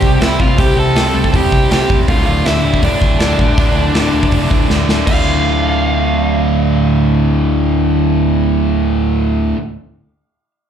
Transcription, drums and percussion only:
0, 0, Header, 1, 2, 480
1, 0, Start_track
1, 0, Key_signature, -1, "minor"
1, 0, Tempo, 373367
1, 761, Time_signature, 4, 2, 24, 8
1, 13746, End_track
2, 0, Start_track
2, 0, Title_t, "Drums"
2, 31, Note_on_c, 9, 36, 96
2, 160, Note_off_c, 9, 36, 0
2, 274, Note_on_c, 9, 46, 69
2, 283, Note_on_c, 9, 38, 126
2, 402, Note_off_c, 9, 46, 0
2, 411, Note_off_c, 9, 38, 0
2, 511, Note_on_c, 9, 36, 100
2, 640, Note_off_c, 9, 36, 0
2, 748, Note_on_c, 9, 46, 70
2, 752, Note_on_c, 9, 36, 121
2, 876, Note_off_c, 9, 46, 0
2, 881, Note_off_c, 9, 36, 0
2, 1232, Note_on_c, 9, 46, 78
2, 1241, Note_on_c, 9, 38, 118
2, 1361, Note_off_c, 9, 46, 0
2, 1370, Note_off_c, 9, 38, 0
2, 1597, Note_on_c, 9, 36, 88
2, 1719, Note_off_c, 9, 36, 0
2, 1719, Note_on_c, 9, 36, 106
2, 1722, Note_on_c, 9, 46, 75
2, 1848, Note_off_c, 9, 36, 0
2, 1851, Note_off_c, 9, 46, 0
2, 1959, Note_on_c, 9, 36, 97
2, 2087, Note_off_c, 9, 36, 0
2, 2201, Note_on_c, 9, 46, 66
2, 2210, Note_on_c, 9, 38, 122
2, 2329, Note_off_c, 9, 46, 0
2, 2338, Note_off_c, 9, 38, 0
2, 2441, Note_on_c, 9, 36, 92
2, 2570, Note_off_c, 9, 36, 0
2, 2678, Note_on_c, 9, 36, 127
2, 2680, Note_on_c, 9, 46, 74
2, 2807, Note_off_c, 9, 36, 0
2, 2809, Note_off_c, 9, 46, 0
2, 3158, Note_on_c, 9, 46, 66
2, 3167, Note_on_c, 9, 38, 123
2, 3287, Note_off_c, 9, 46, 0
2, 3296, Note_off_c, 9, 38, 0
2, 3518, Note_on_c, 9, 36, 88
2, 3632, Note_on_c, 9, 46, 69
2, 3637, Note_off_c, 9, 36, 0
2, 3637, Note_on_c, 9, 36, 116
2, 3761, Note_off_c, 9, 46, 0
2, 3766, Note_off_c, 9, 36, 0
2, 3878, Note_on_c, 9, 36, 93
2, 4006, Note_off_c, 9, 36, 0
2, 4112, Note_on_c, 9, 46, 67
2, 4121, Note_on_c, 9, 38, 119
2, 4240, Note_off_c, 9, 46, 0
2, 4249, Note_off_c, 9, 38, 0
2, 4359, Note_on_c, 9, 36, 95
2, 4488, Note_off_c, 9, 36, 0
2, 4601, Note_on_c, 9, 36, 121
2, 4602, Note_on_c, 9, 46, 77
2, 4729, Note_off_c, 9, 36, 0
2, 4730, Note_off_c, 9, 46, 0
2, 5072, Note_on_c, 9, 46, 70
2, 5081, Note_on_c, 9, 38, 112
2, 5201, Note_off_c, 9, 46, 0
2, 5210, Note_off_c, 9, 38, 0
2, 5439, Note_on_c, 9, 36, 97
2, 5544, Note_on_c, 9, 46, 74
2, 5557, Note_off_c, 9, 36, 0
2, 5557, Note_on_c, 9, 36, 112
2, 5673, Note_off_c, 9, 46, 0
2, 5686, Note_off_c, 9, 36, 0
2, 5799, Note_on_c, 9, 36, 93
2, 5928, Note_off_c, 9, 36, 0
2, 6042, Note_on_c, 9, 38, 74
2, 6171, Note_off_c, 9, 38, 0
2, 6289, Note_on_c, 9, 38, 98
2, 6417, Note_off_c, 9, 38, 0
2, 6521, Note_on_c, 9, 36, 111
2, 6523, Note_on_c, 9, 49, 104
2, 6649, Note_off_c, 9, 36, 0
2, 6651, Note_off_c, 9, 49, 0
2, 13746, End_track
0, 0, End_of_file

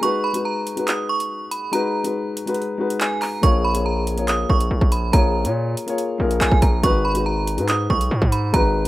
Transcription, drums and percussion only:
0, 0, Header, 1, 2, 480
1, 0, Start_track
1, 0, Tempo, 425532
1, 30, Time_signature, 4, 2, 24, 8
1, 10008, End_track
2, 0, Start_track
2, 0, Title_t, "Drums"
2, 31, Note_on_c, 9, 42, 94
2, 144, Note_off_c, 9, 42, 0
2, 386, Note_on_c, 9, 42, 88
2, 499, Note_off_c, 9, 42, 0
2, 752, Note_on_c, 9, 42, 92
2, 865, Note_off_c, 9, 42, 0
2, 870, Note_on_c, 9, 42, 66
2, 983, Note_off_c, 9, 42, 0
2, 989, Note_on_c, 9, 42, 81
2, 991, Note_on_c, 9, 39, 120
2, 1102, Note_off_c, 9, 42, 0
2, 1104, Note_off_c, 9, 39, 0
2, 1355, Note_on_c, 9, 42, 78
2, 1468, Note_off_c, 9, 42, 0
2, 1708, Note_on_c, 9, 42, 81
2, 1821, Note_off_c, 9, 42, 0
2, 1951, Note_on_c, 9, 42, 90
2, 2063, Note_off_c, 9, 42, 0
2, 2306, Note_on_c, 9, 42, 91
2, 2419, Note_off_c, 9, 42, 0
2, 2672, Note_on_c, 9, 42, 88
2, 2784, Note_off_c, 9, 42, 0
2, 2790, Note_on_c, 9, 42, 68
2, 2871, Note_off_c, 9, 42, 0
2, 2871, Note_on_c, 9, 42, 55
2, 2951, Note_off_c, 9, 42, 0
2, 2951, Note_on_c, 9, 42, 41
2, 3063, Note_off_c, 9, 42, 0
2, 3274, Note_on_c, 9, 42, 75
2, 3387, Note_off_c, 9, 42, 0
2, 3391, Note_on_c, 9, 39, 113
2, 3395, Note_on_c, 9, 42, 75
2, 3504, Note_off_c, 9, 39, 0
2, 3508, Note_off_c, 9, 42, 0
2, 3628, Note_on_c, 9, 46, 59
2, 3632, Note_on_c, 9, 39, 64
2, 3741, Note_off_c, 9, 46, 0
2, 3745, Note_off_c, 9, 39, 0
2, 3870, Note_on_c, 9, 36, 120
2, 3870, Note_on_c, 9, 42, 90
2, 3983, Note_off_c, 9, 36, 0
2, 3983, Note_off_c, 9, 42, 0
2, 4226, Note_on_c, 9, 42, 91
2, 4339, Note_off_c, 9, 42, 0
2, 4592, Note_on_c, 9, 42, 92
2, 4704, Note_off_c, 9, 42, 0
2, 4710, Note_on_c, 9, 42, 67
2, 4823, Note_off_c, 9, 42, 0
2, 4828, Note_on_c, 9, 42, 78
2, 4830, Note_on_c, 9, 39, 116
2, 4941, Note_off_c, 9, 42, 0
2, 4943, Note_off_c, 9, 39, 0
2, 5071, Note_on_c, 9, 36, 90
2, 5184, Note_off_c, 9, 36, 0
2, 5194, Note_on_c, 9, 42, 77
2, 5307, Note_off_c, 9, 42, 0
2, 5430, Note_on_c, 9, 36, 106
2, 5543, Note_off_c, 9, 36, 0
2, 5548, Note_on_c, 9, 42, 84
2, 5661, Note_off_c, 9, 42, 0
2, 5790, Note_on_c, 9, 36, 121
2, 5790, Note_on_c, 9, 42, 92
2, 5903, Note_off_c, 9, 36, 0
2, 5903, Note_off_c, 9, 42, 0
2, 6146, Note_on_c, 9, 42, 87
2, 6259, Note_off_c, 9, 42, 0
2, 6511, Note_on_c, 9, 42, 93
2, 6624, Note_off_c, 9, 42, 0
2, 6630, Note_on_c, 9, 42, 65
2, 6743, Note_off_c, 9, 42, 0
2, 6748, Note_on_c, 9, 42, 79
2, 6861, Note_off_c, 9, 42, 0
2, 7114, Note_on_c, 9, 42, 77
2, 7227, Note_off_c, 9, 42, 0
2, 7230, Note_on_c, 9, 39, 115
2, 7235, Note_on_c, 9, 42, 71
2, 7343, Note_off_c, 9, 39, 0
2, 7348, Note_off_c, 9, 42, 0
2, 7350, Note_on_c, 9, 36, 110
2, 7462, Note_off_c, 9, 36, 0
2, 7467, Note_on_c, 9, 42, 84
2, 7470, Note_on_c, 9, 36, 99
2, 7580, Note_off_c, 9, 42, 0
2, 7582, Note_off_c, 9, 36, 0
2, 7710, Note_on_c, 9, 36, 118
2, 7710, Note_on_c, 9, 42, 92
2, 7822, Note_off_c, 9, 42, 0
2, 7823, Note_off_c, 9, 36, 0
2, 8065, Note_on_c, 9, 42, 91
2, 8178, Note_off_c, 9, 42, 0
2, 8431, Note_on_c, 9, 42, 95
2, 8544, Note_off_c, 9, 42, 0
2, 8550, Note_on_c, 9, 42, 69
2, 8662, Note_off_c, 9, 42, 0
2, 8668, Note_on_c, 9, 42, 77
2, 8670, Note_on_c, 9, 39, 119
2, 8781, Note_off_c, 9, 42, 0
2, 8782, Note_off_c, 9, 39, 0
2, 8911, Note_on_c, 9, 36, 91
2, 9023, Note_off_c, 9, 36, 0
2, 9034, Note_on_c, 9, 42, 80
2, 9146, Note_off_c, 9, 42, 0
2, 9269, Note_on_c, 9, 36, 109
2, 9382, Note_off_c, 9, 36, 0
2, 9388, Note_on_c, 9, 42, 84
2, 9500, Note_off_c, 9, 42, 0
2, 9630, Note_on_c, 9, 36, 126
2, 9630, Note_on_c, 9, 42, 89
2, 9743, Note_off_c, 9, 36, 0
2, 9743, Note_off_c, 9, 42, 0
2, 10008, End_track
0, 0, End_of_file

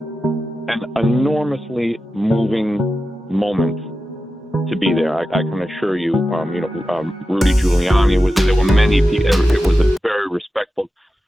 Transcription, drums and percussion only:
0, 0, Header, 1, 2, 480
1, 0, Start_track
1, 0, Key_signature, 5, "minor"
1, 0, Tempo, 638298
1, 1735, Time_signature, 4, 2, 24, 8
1, 7503, End_track
2, 0, Start_track
2, 0, Title_t, "Drums"
2, 5574, Note_on_c, 9, 36, 109
2, 5574, Note_on_c, 9, 49, 92
2, 5575, Note_on_c, 9, 60, 77
2, 5649, Note_off_c, 9, 49, 0
2, 5650, Note_off_c, 9, 36, 0
2, 5651, Note_off_c, 9, 60, 0
2, 5943, Note_on_c, 9, 36, 90
2, 6018, Note_off_c, 9, 36, 0
2, 6292, Note_on_c, 9, 60, 48
2, 6295, Note_on_c, 9, 38, 115
2, 6297, Note_on_c, 9, 39, 90
2, 6367, Note_off_c, 9, 60, 0
2, 6370, Note_off_c, 9, 38, 0
2, 6372, Note_off_c, 9, 39, 0
2, 6532, Note_on_c, 9, 60, 77
2, 6536, Note_on_c, 9, 36, 95
2, 6607, Note_off_c, 9, 60, 0
2, 6611, Note_off_c, 9, 36, 0
2, 6904, Note_on_c, 9, 36, 94
2, 6979, Note_off_c, 9, 36, 0
2, 7013, Note_on_c, 9, 38, 111
2, 7015, Note_on_c, 9, 39, 88
2, 7088, Note_off_c, 9, 38, 0
2, 7090, Note_off_c, 9, 39, 0
2, 7141, Note_on_c, 9, 60, 82
2, 7216, Note_off_c, 9, 60, 0
2, 7253, Note_on_c, 9, 61, 68
2, 7328, Note_off_c, 9, 61, 0
2, 7503, End_track
0, 0, End_of_file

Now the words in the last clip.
an enormously moving moment to be there. I, I can assure you, um, you know, um, Rudy Giuliani was there. There were many people. It was a very respectful,